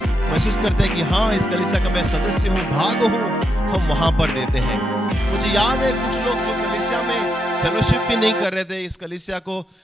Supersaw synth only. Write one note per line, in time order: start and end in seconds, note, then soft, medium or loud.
0.05 1.08 G3 loud
0.05 1.08 A5 loud
1.10 1.29 G3 medium
1.10 1.29 G4 medium
1.10 1.29 B4 medium
1.10 1.29 F5 medium
1.10 1.29 G5 medium
1.31 1.71 G3 loud
1.31 1.71 G4 medium
1.31 1.71 B4 medium
1.31 1.71 F5 medium
1.31 1.71 B5 loud
1.73 2.77 D#4 medium
2.79 2.98 D#4 medium
2.79 2.98 A#4 medium
2.79 2.98 C#5 medium
2.79 2.98 F5 medium
2.79 2.98 G5 medium
3.00 3.40 D#4 medium
3.00 3.40 A#4 medium
3.00 3.40 C#5 medium
3.00 3.40 F5 medium
3.00 3.40 A#5 loud
3.42 4.46 G#3 medium
3.42 4.46 G#4 medium
4.48 4.78 G#3 medium
4.48 4.78 G#4 medium
4.48 4.78 C5 medium
4.48 4.78 A#5 loud
4.81 5.09 G#3 medium
4.81 5.09 G#4 medium
4.81 5.09 C5 medium
4.81 5.09 G5 medium
4.81 5.09 A#5 loud
5.11 8.44 F4 medium
5.11 8.44 C5 medium
5.11 8.44 E5 medium
5.11 8.44 G5 medium
5.11 8.44 A5 medium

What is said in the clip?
महसूस करते हैं कि हाँ इस कलिसिया का मैं सदस्य हूँ, भाग हूँ, हम वहाँ पर देते हैं। मुझे याद है कुछ लोग जो कलिसिया में फेलोशिप भी नहीं कर रहे थे इस कलिसिया को